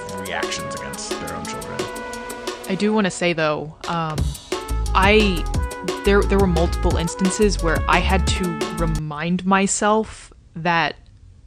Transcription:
Already playing: C#4 B4 E5 G#5, riser
0.09 B4, closed hi-hat
0.18 shaker
0.26 C#5, closed hi-hat, shaker
0.43 snare, closed hi-hat
0.52 shaker
0.60 closed hi-hat, shaker
0.77 B4, closed hi-hat
0.94 G#4, closed hi-hat, shaker
1.11 snare, closed hi-hat
1.28 B3 F#4 A4 C#5 D5 E5, closed hi-hat, shaker
1.45 A4, closed hi-hat
1.54 shaker
1.62 B4, closed hi-hat, shaker
1.79 snare, closed hi-hat
1.88 shaker
1.96 closed hi-hat, high bongo, shaker
2.13 closed hi-hat
2.30 closed hi-hat, high bongo, shaker
2.47 snare, closed hi-hat
2.64 closed hi-hat, shaker
3.84 snare
3.93 high tom
4.10 mid tom
4.18 A1 C#4 F#4 B4 G#5, kick, closed hi-hat, crash
4.27 shaker
4.35 closed hi-hat, shaker
4.52 A4, snare, closed hi-hat
4.61 shaker
4.69 A1, closed hi-hat, high bongo, shaker
4.86 A1 G#4, closed hi-hat
4.95 snare
5.03 G#4, kick, closed hi-hat, high bongo, shaker
5.20 snare, closed hi-hat
5.29 E1
5.37 snare, closed hi-hat, shaker
5.46 closed hi-hat
5.54 A1 B4, kick, closed hi-hat
5.63 shaker
5.71 snare, closed hi-hat, shaker
5.88 B4, snare, closed hi-hat
5.97 shaker
6.05 A1, closed hi-hat, shaker
6.22 A4, closed hi-hat
6.39 C#2 G#4, kick, closed hi-hat, shaker
6.57 snare, closed hi-hat
6.66 A1, kick
6.74 closed hi-hat, shaker
6.83 closed hi-hat
6.90 F#1 A3 E4 A4, kick, closed hi-hat
7.00 shaker
7.08 B4, closed hi-hat, shaker
7.25 snare, closed hi-hat
7.34 shaker
7.42 F#1, closed hi-hat, high bongo, shaker
7.59 F#1 C#5, closed hi-hat
7.68 snare
7.76 kick, closed hi-hat, high bongo, shaker
7.93 snare, closed hi-hat
8.02 C#2
8.10 A4, snare, closed hi-hat, shaker
8.19 closed hi-hat
8.27 F#1, kick, closed hi-hat
8.36 snare, shaker
8.44 snare, closed hi-hat, shaker
8.61 snare, closed hi-hat
8.70 shaker
8.78 F#1, closed hi-hat, high bongo, shaker
8.87 closed hi-hat
8.95 closed hi-hat

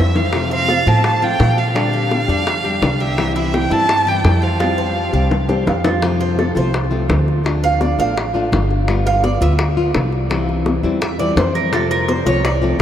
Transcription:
Already playing: F2 E3 E5
0.00 G3 C4 E4
0.16 F5, low bongo
0.33 C3 F3 A3 C4 F4, high bongo
0.50 C4 F5, high bongo
0.69 F4, high bongo
0.86 A2 F3 A3 C4 F4 A5, high bongo
1.04 A5, muted nylon-string guitar stroke, high bongo
1.22 F3 A3 C4 F4 G5
1.39 A#2 F3 A3 C4 F4, high bongo, low bongo
1.57 G4 F5, high bongo
1.75 D3 G3 D4 G4, high bongo
1.93 G4, high bongo
2.11 high bongo
2.28 F2 G3 D4 G4 D5, high bongo
2.46 muted nylon-string guitar stroke, high bongo
2.64 G3 D4 G4
2.82 C2 D3 G3 D4 G4 D5, high bongo, low bongo
3.00 G4 E5, high bongo
3.18 C3 E3 G3 C4 E4, high bongo
3.36 E4 E5, high bongo
3.54 G4 G5, high bongo
3.70 G2 E3 G3 C4 E4 A5, high bongo
3.88 muted nylon-string guitar stroke, high bongo
4.06 E3 G3 C4 E4 G4 G5
4.24 F2 E3 G3 C4 E4, high bongo, low bongo
4.42 C5 F5, high bongo
4.59 F3 G3 C4 F4 G4, high bongo
4.78 C5
5.13 C2 G3 C4 G4 F5
5.31 muted nylon-string guitar stroke, low bongo
5.49 G3 C4 G4 C5, low bongo
5.65 F2 F3 G3 C4 G4 F5, low bongo
5.84 F4, low bongo
6.02 C3 F3 A3 C4 F4, high bongo
6.21 C5, high bongo
6.39 A4, high bongo
6.55 C2 F3 A3 C4 F4 C5, high bongo
6.73 muted nylon-string guitar stroke, high bongo
6.91 F3 A3 C4 F4
7.09 D2 F3 A3 C4 F4, high bongo, low bongo
7.28 high bongo
7.44 D3 A3 D4 F4, high bongo
7.64 F5, high bongo
7.81 D5, high bongo
7.98 A1 A3 D4 F4 F5, high bongo
8.17 muted nylon-string guitar stroke, high bongo
8.34 A3 D4 F4
8.52 G1 D3 A3 D4 F4, high bongo, low bongo
8.71 high bongo
8.88 G3 B3 F4, high bongo
9.06 F5, high bongo
9.24 D5, high bongo
9.41 D2 B3 F4 E5, high bongo
9.59 muted nylon-string guitar stroke, high bongo
9.77 B3 F4
9.95 C2 G3 B3 F4, high bongo, low bongo
10.12 high bongo
10.30 C3 E3 G3 C4 E4, high bongo
10.49 high bongo
10.66 high bongo
10.83 E2 E3 G3 C4 E4, high bongo
11.02 E5, muted nylon-string guitar stroke, high bongo
11.19 E3 G3 C4 E4 D5
11.36 F2 E3 G3 C4 E4 C5, high bongo, low bongo
11.55 A#4, high bongo
11.72 C3 F3 A3 C4 F4 A4, high bongo
11.91 A#4, high bongo
12.08 C5, high bongo
12.26 C2 F3 A3 C4 F4 C#5, high bongo
12.44 D5, muted nylon-string guitar stroke, high bongo
12.62 F3 A3 C4 F4

